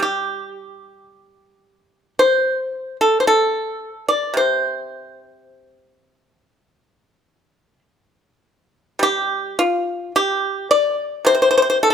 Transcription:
0.00 3.25 G3 soft
0.00 2.14 G4 medium
2.19 2.96 C5 medium
3.01 3.19 A4 medium
3.20 3.27 C5 medium
3.27 4.05 A4 medium
4.08 4.34 D5 medium
4.34 7.81 C3 soft
4.34 7.79 C5 medium
8.99 11.24 G3 medium
8.99 9.56 G4 medium
9.59 10.11 F4 medium
10.16 10.67 G4 medium
10.71 11.23 D5 medium
11.25 11.94 C3 medium
11.25 11.33 C5 medium
11.35 11.41 C5 medium
11.42 11.49 C5 medium
11.51 11.56 C5 medium
11.58 11.61 C5 medium
11.62 11.69 C5 medium
11.70 11.77 C5 medium
11.83 11.89 A4 medium
11.90 11.94 A4 medium

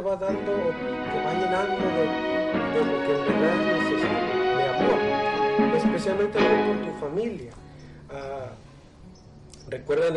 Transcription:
0.27 0.36 G#1 medium
0.27 0.36 G#2 medium
0.27 0.51 G#3 medium
0.27 1.00 B3 medium
0.27 1.75 D#4 soft
0.27 1.00 B4 medium
0.27 2.50 B4 soft
0.27 1.00 B4 medium
0.27 3.24 F#5 soft
0.27 taiko medium
0.52 0.61 G#1 soft
0.52 0.62 G#2 soft
0.52 0.60 G#3 soft
0.78 0.87 G#1 soft
0.78 0.88 G#2 soft
0.78 0.86 F#3 soft
1.03 1.12 G#1 medium
1.03 1.12 G#2 medium
1.03 1.27 G#3 medium
1.03 1.79 F#4 medium
1.03 1.78 F#5 medium
1.03 1.80 F#5 medium
1.28 1.37 G#1 soft
1.28 1.37 G#2 soft
1.28 1.36 G#3 soft
1.42 taiko soft
1.78 1.87 F#1 medium
1.78 1.87 F#2 medium
1.78 2.02 A#3 medium
1.78 2.53 D#4 medium
1.78 4.76 F#4 medium
1.78 2.54 D#5 medium
1.78 2.53 D#5 medium
1.78 taiko medium
2.04 2.12 F#1 soft
2.04 2.12 F#2 soft
2.04 2.12 A#3 soft
2.28 2.37 F#1 soft
2.28 2.38 F#2 soft
2.28 2.36 F#3 soft
2.53 2.62 F#1 medium
2.53 2.62 F#2 medium
2.53 2.77 A#3 medium
2.53 3.28 C#4 medium
2.53 3.28 A#4 medium
2.53 3.26 C#5 medium
2.53 3.28 C#5 medium
2.53 taiko medium
2.78 2.87 F#1 medium
2.78 2.87 F#2 soft
2.78 2.86 A#3 medium
3.28 3.36 G#1 medium
3.28 3.36 G#2 medium
3.28 3.51 G#3 medium
3.28 4.03 D#4 loud
3.28 4.77 B4 medium
3.28 4.02 D#5 medium
3.28 6.13 D#5 medium
3.28 4.03 D#5 medium
3.28 taiko medium
3.53 3.61 G#1 medium
3.53 3.61 G#2 medium
3.53 3.61 G#3 soft
3.53 taiko mid soft
3.78 3.86 G#1 medium
3.78 3.86 G#2 medium
3.78 3.86 F#3 medium
4.03 4.11 G#1 medium
4.03 4.11 G#2 medium
4.03 4.27 G#3 medium
4.03 4.29 F4 loud
4.03 4.29 F5 medium
4.03 4.28 F5 medium
4.03 taiko medium
4.28 4.37 G#1 medium
4.28 4.36 G#2 medium
4.28 4.38 G#3 medium
4.28 4.79 F#4 loud
4.28 4.81 F#5 medium
4.28 4.80 F#5 medium
4.55 taiko mid soft
4.80 4.88 C#2 medium
4.80 4.88 C#3 medium
4.80 5.05 G#3 medium
4.80 6.15 G#4 medium
4.80 6.12 G#4 loud
4.80 6.15 C#5 medium
4.80 6.12 G#5 medium
4.80 taiko medium
5.06 5.14 C#2 medium
5.06 5.14 C#3 medium
5.06 5.15 G#3 soft
5.06 taiko mid soft
5.32 5.40 C#2 medium
5.32 5.41 C#3 medium
5.32 5.42 D#3 soft
5.58 5.67 C#2 medium
5.58 5.67 C#3 medium
5.58 5.84 G#3 medium
5.58 taiko high medium
5.85 5.93 C#2 soft
5.85 5.94 C#3 soft
5.85 5.94 G#3 medium
5.85 taiko high medium
6.11 taiko low medium
6.38 6.68 G#1 medium
6.38 6.68 G#2 medium
6.38 6.68 G#3 medium
6.38 6.68 F#4 medium
6.38 6.61 G#4 loud
6.38 6.68 B4 medium
6.38 6.68 D#5 medium
6.38 6.68 G#5 medium
6.38 taiko low medium

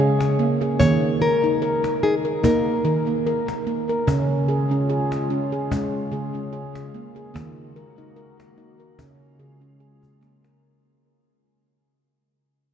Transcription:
0.00 0.76 C#3 medium
0.00 0.39 G#4 medium
0.00 0.35 C#5 medium
0.20 cajon slap soft
0.39 0.61 A#3 medium
0.61 0.80 G#4 medium
0.61 cajon slap soft
0.80 2.40 D#3 medium
0.80 1.21 A#3 medium
0.80 1.21 C#5 loud
0.80 cajon bass medium
1.21 1.43 A#4 medium
1.21 2.03 A#4 medium
1.42 1.62 D#4 medium
1.42 cajon slap soft
1.62 2.03 A#4 medium
1.62 cajon slap soft
1.84 cajon slap soft
2.03 2.25 D#4 medium
2.03 2.14 G#4 medium
2.25 2.44 A#4 medium
2.44 2.83 A#3 loud
2.44 2.84 D#4 medium
2.44 3.63 A#4 medium
2.44 cajon bass medium
2.85 4.03 D#3 medium
2.85 3.07 A#4 medium
2.85 cajon slap soft
3.07 3.26 A#3 medium
3.27 3.67 A#4 medium
3.48 cajon slap soft
3.67 3.89 A#3 medium
3.89 4.08 A#4 medium
3.89 cajon slap soft
4.07 7.31 C#3 medium
4.07 5.67 C#3 loud
4.07 7.32 G#3 medium
4.07 4.48 C#4 medium
4.07 7.32 F4 medium
4.07 cajon bass medium
4.48 4.70 G#4 medium
4.71 4.90 C#4 medium
4.71 cajon slap soft
4.90 5.30 G#4 medium
4.90 cajon slap soft
5.12 cajon slap soft
5.30 5.52 C#4 medium
5.52 5.71 G#4 medium
5.71 6.10 G#3 medium
5.71 6.12 C#4 medium
5.71 cajon bass medium
6.12 7.31 C#3 medium
6.12 6.34 G#4 medium
6.12 cajon slap soft
6.35 6.53 C#4 medium
6.53 6.94 G#4 medium
6.75 cajon slap soft
6.94 7.16 A#3 medium
7.16 7.35 G#4 medium
7.16 cajon slap soft
7.34 8.95 D#3 medium
7.34 8.97 D#3 medium
7.34 7.75 A#3 medium
7.34 8.97 A#3 medium
7.34 8.97 F#4 medium
7.34 cajon bass medium
7.34 cajon slap soft
7.76 7.98 A#4 medium
7.98 8.17 D#4 medium
7.98 cajon slap soft
8.16 8.57 A#4 medium
8.16 cajon slap soft
8.40 cajon slap soft
8.58 8.80 D#4 medium
8.80 8.99 A#4 medium
8.98 10.61 C#3 medium
8.98 9.37 C#3 medium
8.98 10.60 G#3 medium
8.98 9.40 C#4 medium
8.98 10.61 F4 medium
8.98 cajon bass medium
9.39 10.58 C#3 medium
9.39 9.62 G#4 medium
9.61 9.80 C#4 medium
9.80 10.21 G#4 medium
10.03 cajon bass soft
10.21 10.43 A#3 medium
10.21 cajon slap soft
10.44 10.63 A#4 medium
10.44 cajon slap soft

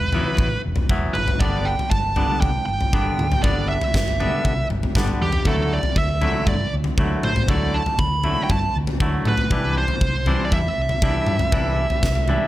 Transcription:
0.00 0.21 E1 medium
0.00 0.60 B4 medium
0.12 0.48 E3 medium
0.12 0.48 F#3 medium
0.12 0.48 B3 medium
0.12 0.47 E4 medium
0.12 floor tom medium
0.37 0.55 A1 medium
0.37 kick medium
0.37 floor tom medium
0.65 0.82 E1 medium
0.76 floor tom medium
0.89 1.06 E1 medium
0.89 1.15 E3 medium
0.89 1.16 F#3 medium
0.89 1.16 B3 medium
0.89 1.16 E4 medium
0.89 kick loud
1.14 1.32 G1 medium
1.14 1.41 B4 medium
1.14 mid tom medium
1.28 floor tom medium
1.39 1.73 G1 medium
1.39 1.74 D3 medium
1.39 1.74 G3 medium
1.39 1.74 B3 medium
1.39 1.74 D4 medium
1.39 1.67 D5 medium
1.39 kick loud
1.39 floor tom medium
1.65 1.90 G5 medium
1.79 floor tom medium
1.90 2.24 G1 medium
1.90 2.40 A5 medium
1.90 kick medium
2.16 2.51 D3 medium
2.16 2.50 G3 medium
2.16 2.50 B3 medium
2.16 2.50 D4 medium
2.16 floor tom medium
2.41 2.59 C2 medium
2.41 2.65 G5 medium
2.41 kick medium
2.41 floor tom medium
2.66 2.84 G1 medium
2.66 3.45 G5 medium
2.81 floor tom medium
2.93 3.09 G1 medium
2.93 3.26 D3 medium
2.93 3.26 G3 medium
2.93 3.27 B3 medium
2.93 3.26 D4 medium
2.93 kick loud
3.18 3.35 D2 medium
3.18 mid tom medium
3.32 floor tom medium
3.43 3.76 G1 medium
3.43 3.77 D3 medium
3.43 3.77 G3 medium
3.43 3.77 B3 medium
3.43 3.78 D4 medium
3.43 3.68 D5 medium
3.43 kick loud
3.43 floor tom medium
3.69 4.66 E5 medium
3.81 floor tom medium
3.94 4.27 G1 medium
3.94 kick medium
3.94 snare medium
4.08 floor tom medium
4.20 4.54 D3 medium
4.20 4.53 G3 medium
4.20 4.53 B3 medium
4.20 4.53 D4 medium
4.20 floor tom medium
4.45 4.61 C2 medium
4.45 kick medium
4.45 floor tom medium
4.70 4.87 G1 medium
4.70 floor tom medium
4.83 floor tom medium
4.95 5.12 G1 medium
4.95 5.28 D3 medium
4.95 5.29 G3 medium
4.95 5.29 B3 medium
4.95 5.29 D4 medium
4.95 kick loud
4.95 snare medium
4.95 mid tom medium
5.07 floor tom medium
5.21 5.37 E2 medium
5.21 5.48 G4 medium
5.32 floor tom medium
5.45 5.78 D2 medium
5.45 5.79 D3 medium
5.45 5.79 F#3 medium
5.45 5.80 A3 medium
5.45 5.80 E4 medium
5.45 5.73 A4 medium
5.45 kick loud
5.45 floor tom medium
5.73 5.98 D5 medium
5.83 floor tom medium
5.96 6.29 D2 medium
5.96 6.48 E5 medium
5.96 kick loud
6.21 6.55 D3 medium
6.21 6.55 F#3 medium
6.21 6.55 A3 medium
6.21 6.55 E4 medium
6.21 floor tom medium
6.47 6.64 G2 medium
6.47 6.72 D5 medium
6.47 kick loud
6.47 floor tom medium
6.73 6.89 D2 medium
6.84 floor tom medium
6.98 7.14 D2 medium
6.98 7.31 D3 medium
6.98 7.31 F#3 medium
6.98 7.31 A3 medium
6.98 7.32 E4 medium
6.98 kick medium
7.23 7.40 A2 medium
7.23 7.50 C5 medium
7.23 mid tom medium
7.36 floor tom medium
7.48 7.81 D2 medium
7.48 7.81 D3 medium
7.48 7.82 F#3 medium
7.48 7.82 A3 medium
7.48 7.82 E4 medium
7.48 7.75 D5 medium
7.48 kick loud
7.48 floor tom medium
7.74 8.00 A5 medium
7.86 floor tom medium
7.99 8.32 D2 medium
7.99 8.40 B5 medium
7.99 kick medium
8.24 8.58 D3 medium
8.24 8.58 F#3 medium
8.24 8.58 A3 medium
8.24 8.57 E4 medium
8.24 floor tom medium
8.44 8.50 G5 medium
8.49 8.66 G2 medium
8.49 8.74 A5 medium
8.49 kick medium
8.49 floor tom medium
8.76 8.92 D2 medium
8.87 floor tom medium
9.00 9.17 D2 medium
9.00 9.34 D3 medium
9.00 9.34 F#3 medium
9.00 9.34 A3 medium
9.00 9.34 E4 medium
9.00 kick loud
9.25 9.52 A2 medium
9.25 9.74 B4 medium
9.25 mid tom medium
9.38 floor tom medium
9.51 9.83 C2 medium
9.51 9.84 E3 medium
9.51 9.84 G3 medium
9.51 9.85 D4 medium
9.51 9.85 E4 medium
9.51 kick loud
9.51 floor tom medium
9.78 10.42 C5 medium
9.88 floor tom medium
10.01 10.34 C2 medium
10.01 kick loud
10.26 10.61 E3 medium
10.26 10.61 G3 medium
10.26 10.60 D4 medium
10.26 10.60 E4 medium
10.26 floor tom medium
10.45 10.52 D5 medium
10.52 10.69 E2 medium
10.52 12.47 E5 medium
10.52 kick loud
10.52 floor tom medium
10.78 10.94 C2 medium
10.89 floor tom medium
11.02 11.19 C2 medium
11.02 11.36 E3 medium
11.02 11.36 G3 medium
11.02 11.36 D4 medium
11.02 11.36 E4 medium
11.02 kick loud
11.26 11.44 G2 medium
11.26 mid tom medium
11.39 floor tom medium
11.52 11.86 C2 medium
11.52 11.86 E3 medium
11.52 11.86 G3 medium
11.52 11.86 D4 medium
11.52 11.87 E4 medium
11.52 kick loud
11.52 floor tom medium
11.90 floor tom medium
12.03 12.36 C2 medium
12.03 kick loud
12.03 snare medium
12.15 floor tom medium
12.28 12.47 E3 medium
12.28 12.47 G3 medium
12.28 12.47 D4 medium
12.28 12.47 E4 medium
12.28 floor tom medium

